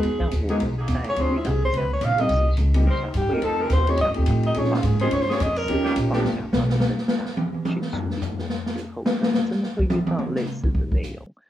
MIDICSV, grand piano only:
0, 0, Header, 1, 2, 480
1, 0, Start_track
1, 0, Tempo, 281955
1, 70, Time_signature, 4, 2, 24, 8
1, 19174, End_track
2, 0, Start_track
2, 0, Title_t, "Grand piano"
2, 0, Program_c, 0, 0
2, 842, Note_on_c, 0, 56, 64
2, 845, Note_on_c, 0, 63, 58
2, 847, Note_on_c, 0, 59, 57
2, 850, Note_on_c, 0, 66, 52
2, 867, Note_on_c, 0, 70, 70
2, 1014, Note_off_c, 0, 56, 0
2, 1016, Note_off_c, 0, 63, 0
2, 1017, Note_off_c, 0, 59, 0
2, 1018, Note_off_c, 0, 66, 0
2, 1027, Note_off_c, 0, 70, 0
2, 1990, Note_on_c, 0, 53, 59
2, 2000, Note_on_c, 0, 64, 51
2, 2002, Note_on_c, 0, 60, 50
2, 2002, Note_on_c, 0, 62, 56
2, 2016, Note_on_c, 0, 68, 63
2, 2252, Note_off_c, 0, 53, 0
2, 2257, Note_off_c, 0, 64, 0
2, 2258, Note_off_c, 0, 60, 0
2, 2258, Note_off_c, 0, 62, 0
2, 2265, Note_off_c, 0, 68, 0
2, 3729, Note_on_c, 0, 55, 64
2, 3734, Note_on_c, 0, 58, 57
2, 3738, Note_on_c, 0, 60, 60
2, 3749, Note_on_c, 0, 70, 70
2, 3750, Note_on_c, 0, 63, 63
2, 3899, Note_off_c, 0, 55, 0
2, 3902, Note_off_c, 0, 58, 0
2, 3904, Note_off_c, 0, 60, 0
2, 3909, Note_off_c, 0, 70, 0
2, 3910, Note_off_c, 0, 63, 0
2, 4674, Note_on_c, 0, 55, 70
2, 4682, Note_on_c, 0, 60, 59
2, 4686, Note_on_c, 0, 58, 61
2, 4691, Note_on_c, 0, 63, 64
2, 4700, Note_on_c, 0, 67, 70
2, 4851, Note_off_c, 0, 55, 0
2, 4856, Note_off_c, 0, 60, 0
2, 4857, Note_off_c, 0, 58, 0
2, 4860, Note_off_c, 0, 63, 0
2, 4865, Note_off_c, 0, 67, 0
2, 5626, Note_on_c, 0, 53, 55
2, 5641, Note_on_c, 0, 60, 54
2, 5642, Note_on_c, 0, 57, 51
2, 5646, Note_on_c, 0, 63, 54
2, 5654, Note_on_c, 0, 65, 71
2, 6268, Note_off_c, 0, 53, 0
2, 6275, Note_off_c, 0, 60, 0
2, 6276, Note_off_c, 0, 57, 0
2, 6278, Note_off_c, 0, 63, 0
2, 6282, Note_off_c, 0, 65, 0
2, 6598, Note_on_c, 0, 53, 58
2, 6600, Note_on_c, 0, 57, 59
2, 6606, Note_on_c, 0, 60, 54
2, 6609, Note_on_c, 0, 63, 60
2, 6619, Note_on_c, 0, 67, 66
2, 6773, Note_off_c, 0, 53, 0
2, 6774, Note_off_c, 0, 57, 0
2, 6777, Note_off_c, 0, 60, 0
2, 6779, Note_off_c, 0, 63, 0
2, 6784, Note_off_c, 0, 67, 0
2, 7061, Note_on_c, 0, 53, 64
2, 7070, Note_on_c, 0, 57, 61
2, 7080, Note_on_c, 0, 60, 52
2, 7081, Note_on_c, 0, 63, 57
2, 7090, Note_on_c, 0, 67, 67
2, 7705, Note_off_c, 0, 53, 0
2, 7709, Note_off_c, 0, 57, 0
2, 7715, Note_off_c, 0, 60, 0
2, 7715, Note_off_c, 0, 63, 0
2, 7720, Note_off_c, 0, 67, 0
2, 7750, Note_on_c, 0, 53, 63
2, 7757, Note_on_c, 0, 60, 57
2, 7762, Note_on_c, 0, 61, 56
2, 7764, Note_on_c, 0, 63, 62
2, 7774, Note_on_c, 0, 68, 82
2, 8011, Note_off_c, 0, 53, 0
2, 8015, Note_off_c, 0, 60, 0
2, 8017, Note_off_c, 0, 61, 0
2, 8019, Note_off_c, 0, 63, 0
2, 8023, Note_off_c, 0, 68, 0
2, 8515, Note_on_c, 0, 60, 63
2, 8521, Note_on_c, 0, 61, 59
2, 8522, Note_on_c, 0, 53, 71
2, 8531, Note_on_c, 0, 63, 67
2, 8539, Note_on_c, 0, 70, 80
2, 8691, Note_off_c, 0, 60, 0
2, 8694, Note_off_c, 0, 53, 0
2, 8694, Note_off_c, 0, 61, 0
2, 8699, Note_off_c, 0, 63, 0
2, 8703, Note_off_c, 0, 70, 0
2, 9667, Note_on_c, 0, 53, 57
2, 9670, Note_on_c, 0, 58, 51
2, 9682, Note_on_c, 0, 61, 61
2, 9684, Note_on_c, 0, 63, 58
2, 9691, Note_on_c, 0, 67, 67
2, 10380, Note_off_c, 0, 53, 0
2, 10382, Note_off_c, 0, 58, 0
2, 10388, Note_off_c, 0, 61, 0
2, 10389, Note_off_c, 0, 63, 0
2, 10392, Note_off_c, 0, 67, 0
2, 10429, Note_on_c, 0, 53, 73
2, 10434, Note_on_c, 0, 57, 62
2, 10445, Note_on_c, 0, 59, 66
2, 10451, Note_on_c, 0, 62, 67
2, 10457, Note_on_c, 0, 67, 75
2, 10608, Note_off_c, 0, 53, 0
2, 10610, Note_off_c, 0, 57, 0
2, 10615, Note_off_c, 0, 59, 0
2, 10618, Note_off_c, 0, 62, 0
2, 10621, Note_off_c, 0, 67, 0
2, 19174, End_track
0, 0, End_of_file